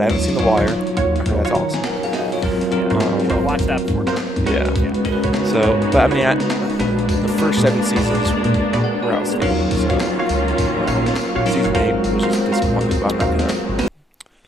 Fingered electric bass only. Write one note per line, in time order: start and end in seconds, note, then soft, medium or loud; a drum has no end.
0.10 0.24 D#2 loud
0.39 muted fingered electric bass stroke soft
0.58 0.65 D#3 loud
0.97 1.18 D#2 medium
1.26 1.40 D#2 medium
1.55 1.69 D#3 loud
2.43 2.57 G#1 loud
2.72 muted fingered electric bass stroke medium
2.91 2.98 G#2 medium
3.30 3.51 G#1 medium
3.59 3.73 G#1 medium
3.88 4.02 G#2 loud
4.36 4.44 G#2 loud
4.47 4.82 C#2 loud
5.05 muted fingered electric bass stroke soft
5.24 5.31 C#3 loud
5.63 5.85 G#2 medium
5.92 6.06 C#2 loud
6.21 6.35 C#3 loud
6.80 7.23 A#1 medium
7.38 muted fingered electric bass stroke medium
7.57 7.64 A#2 loud
7.96 8.18 A#1 medium
8.44 8.52 A#2 medium
8.73 8.81 A#2 loud
9.42 9.63 D#2 loud
9.71 9.85 D#2 loud
10.29 10.51 C#2 medium
10.77 muted fingered electric bass stroke medium
10.87 11.09 A#1 loud
11.17 muted fingered electric bass stroke medium
11.36 11.43 A#1 medium
11.65 11.72 F#1 medium
11.75 11.96 G#1 loud
12.04 12.18 G#1 loud
12.62 12.84 A#1 medium
13.10 muted fingered electric bass stroke soft
13.20 13.42 D#2 medium
13.50 muted fingered electric bass stroke soft
13.68 13.80 G#1 loud
13.79 13.88 C#2 loud